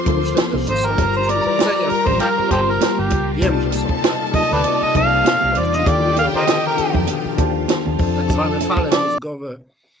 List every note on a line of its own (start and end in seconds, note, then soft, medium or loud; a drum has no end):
0.00 0.05 F3 medium
0.00 0.96 C4 medium
0.00 0.06 F4 medium
0.00 5.83 F4 medium
0.00 0.08 A4 medium
0.00 0.15 C5 loud
0.00 0.58 C5 medium
0.00 0.58 C6 medium
0.00 1.26 D6 medium
0.05 0.33 D2 medium
0.05 0.86 F3 medium
0.05 0.87 F4 medium
0.05 0.88 A4 medium
0.05 0.15 A#4 medium
0.05 kick medium
0.05 closed hi-hat medium
0.05 muted conga soft
0.05 low conga medium
0.15 0.91 C5 loud
0.37 snare loud
0.37 closed hi-hat loud
0.37 high conga medium
0.53 0.66 C2 medium
0.53 high conga medium
0.67 0.94 G#1 medium
0.67 0.76 D#4 soft
0.67 0.88 C5 medium
0.67 0.76 D#5 soft
0.67 closed hi-hat medium
0.76 0.84 F4 medium
0.76 0.84 F5 medium
0.84 0.91 G4 medium
0.84 1.16 A#4 medium
0.84 0.91 G5 medium
0.91 0.98 A4 medium
0.91 0.98 A5 medium
0.95 1.39 G1 medium
0.95 1.37 G3 medium
0.95 5.83 G3 medium
0.95 1.38 F4 medium
0.95 1.38 G4 medium
0.95 3.40 G4 medium
0.95 3.40 A#4 medium
0.95 1.39 A#4 loud
0.95 3.08 A#4 medium
0.95 3.08 A#5 medium
0.95 kick loud
0.95 closed hi-hat medium
0.95 muted conga soft
1.17 1.31 C5 medium
1.29 1.92 D5 loud
1.29 closed hi-hat medium
1.29 muted conga soft
1.43 1.83 G3 medium
1.43 1.84 F4 medium
1.43 1.84 G4 medium
1.43 1.85 A#4 medium
1.43 muted fingered electric bass stroke soft
1.59 snare loud
1.59 closed hi-hat loud
1.59 high conga medium
1.88 2.43 G3 medium
1.88 2.43 F4 medium
1.88 2.44 G4 medium
1.88 2.07 A#4 medium
1.88 2.44 A#4 medium
1.88 muted fingered electric bass stroke soft
1.88 open hi-hat medium
2.06 2.19 A1 loud
2.06 2.20 C5 medium
2.06 kick medium
2.06 low conga medium
2.19 2.29 F4 medium
2.19 2.28 G4 medium
2.19 2.49 A#4 medium
2.19 snare soft
2.19 closed hi-hat medium
2.19 muted conga soft
2.39 muted fingered electric bass stroke soft
2.50 2.77 G1 medium
2.50 3.31 G3 medium
2.50 3.32 F4 medium
2.50 2.58 G4 medium
2.50 3.32 G4 medium
2.50 2.60 A4 medium
2.50 3.33 A#4 medium
2.50 2.72 C5 medium
2.50 kick medium
2.50 closed hi-hat medium
2.50 muted conga soft
2.70 3.01 A#4 medium
2.81 snare loud
2.81 closed hi-hat loud
2.81 high conga medium
2.97 3.11 G1 medium
2.97 3.29 G4 medium
2.97 high conga medium
3.10 3.38 C#2 medium
3.10 kick loud
3.10 closed hi-hat medium
3.42 3.82 C2 medium
3.42 4.23 C3 loud
3.42 5.85 C3 medium
3.42 4.23 A#3 loud
3.42 5.85 A#3 medium
3.42 4.23 D#4 loud
3.42 5.85 D#4 medium
3.42 4.24 F4 loud
3.42 5.46 A4 medium
3.42 4.24 D5 loud
3.42 5.46 A5 medium
3.42 kick loud
3.42 closed hi-hat medium
3.42 muted conga soft
3.72 closed hi-hat medium
3.72 muted conga soft
3.89 muted fingered electric bass stroke medium
3.89 kick medium
4.04 snare loud
4.04 closed hi-hat medium
4.04 high conga medium
4.33 4.87 C3 medium
4.33 4.88 A#3 medium
4.33 4.88 D#4 medium
4.33 4.89 F4 medium
4.33 4.89 D5 medium
4.33 4.50 D#5 loud
4.33 muted fingered electric bass stroke medium
4.33 kick loud
4.33 open hi-hat medium
4.33 low conga medium
4.52 4.63 D2 medium
4.52 4.59 A4 medium
4.52 4.62 B4 medium
4.52 4.80 D5 medium
4.64 closed hi-hat medium
4.64 muted conga soft
4.82 4.95 D#5 medium
4.82 muted fingered electric bass stroke soft
4.94 5.21 C2 medium
4.94 5.75 C3 medium
4.94 5.76 A#3 medium
4.94 5.76 D#4 medium
4.94 5.76 F4 medium
4.94 5.03 C5 medium
4.94 5.60 F5 loud
4.94 kick medium
4.94 closed hi-hat medium
4.94 muted conga soft
4.94 low conga medium
5.04 5.80 D5 medium
5.25 snare loud
5.25 closed hi-hat loud
5.25 high conga medium
5.41 5.55 C2 medium
5.41 high conga medium
5.55 5.83 E2 medium
5.55 5.64 C4 medium
5.55 5.64 C5 medium
5.55 5.76 D5 loud
5.55 6.14 C6 soft
5.55 closed hi-hat medium
5.64 5.72 D4 medium
5.64 5.72 D5 medium
5.71 5.79 D#4 medium
5.71 5.79 D#5 medium
5.71 5.90 D#5 loud
5.78 5.86 F4 medium
5.78 5.86 F5 medium
5.84 6.27 D#2 loud
5.84 6.26 D#3 medium
5.84 7.98 F3 medium
5.84 6.26 D4 medium
5.84 6.27 F4 medium
5.84 9.18 F4 medium
5.84 7.65 G4 medium
5.84 6.27 G4 medium
5.84 7.98 G4 medium
5.84 6.28 A4 loud
5.84 6.18 D5 loud
5.84 7.66 G5 medium
5.84 7.98 A5 medium
5.84 kick loud
5.84 closed hi-hat medium
5.84 muted conga soft
6.16 6.26 F5 medium
6.16 closed hi-hat medium
6.16 muted conga soft
6.32 6.72 D3 medium
6.32 6.72 D#3 medium
6.32 6.72 F4 medium
6.32 6.73 G4 medium
6.32 6.74 A4 medium
6.32 muted fingered electric bass stroke soft
6.36 6.44 A#4 medium
6.36 6.44 C5 medium
6.36 6.63 D#5 medium
6.47 snare loud
6.47 closed hi-hat loud
6.47 high conga medium
6.67 6.94 A#4 medium
6.75 7.30 D#3 medium
6.75 7.31 D4 medium
6.75 7.31 F4 medium
6.75 7.32 G4 medium
6.75 muted fingered electric bass stroke soft
6.75 closed hi-hat medium
6.79 7.32 A4 medium
6.94 7.07 F2 medium
6.94 kick medium
6.94 low conga medium
7.07 closed hi-hat medium
7.07 muted conga soft
7.25 muted fingered electric bass stroke medium
7.36 7.65 D#2 medium
7.36 7.99 D#3 medium
7.36 7.99 D4 medium
7.36 8.00 F4 medium
7.36 8.00 G4 medium
7.36 8.01 C5 loud
7.36 8.26 A5 medium
7.36 kick medium
7.36 closed hi-hat medium
7.36 muted conga medium
7.68 snare loud
7.68 closed hi-hat loud
7.68 high conga medium
7.86 7.98 D#2 medium
7.86 high conga medium
7.99 8.66 F2 medium
7.99 9.18 C3 medium
7.99 9.06 F3 medium
7.99 9.07 D4 medium
7.99 9.18 A4 medium
7.99 9.07 A4 medium
7.99 9.08 C5 loud
7.99 9.18 A5 medium
7.99 kick loud
7.99 open hi-hat soft
8.28 9.18 D4 medium
8.28 kick loud
8.28 closed hi-hat medium
8.60 closed hi-hat medium
8.60 muted conga soft
8.77 muted fingered electric bass stroke soft
8.77 kick medium
8.91 9.18 D5 loud
8.91 snare loud
8.91 closed hi-hat loud
8.91 high conga medium